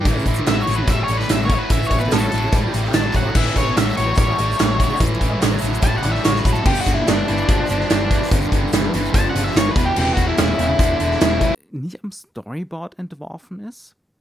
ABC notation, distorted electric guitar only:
X:1
M:4/4
L:1/8
Q:1/4=145
K:Amix
V:1 name="Distorted electric guitar" clef=bass
[A,,E,] [A,,E,] [A,,F,] [A,,F,] [A,,G,] [A,,G,] [A,,F,] [A,,F,] | [A,,E,] [A,,E,] [A,,F,] [A,,F,] [A,,G,] [A,,G,] [A,,F,] [A,,F,] | [A,,E,] [A,,E,] [A,,F,] [A,,F,] [A,,G,] [A,,G,] [A,,F,] [A,,F,] | [A,,E,] [A,,E,] [A,,F,] [A,,F,] [A,,G,] [A,,G,] [A,,F,] [A,,F,] |
[G,,D,] [G,,D,] [G,,E,] [G,,E,] [G,,=F,] [G,,F,] [G,,E,] [G,,E,] | [G,,D,] [G,,D,] [G,,E,] [G,,E,] [G,,=F,] [G,,F,] [G,,E,] [E,,B,,] | [E,,B,,] [E,,B,,] [E,,C,] [E,,C,] [E,,D,] [E,,D,] [E,,C,] [E,,C,] |]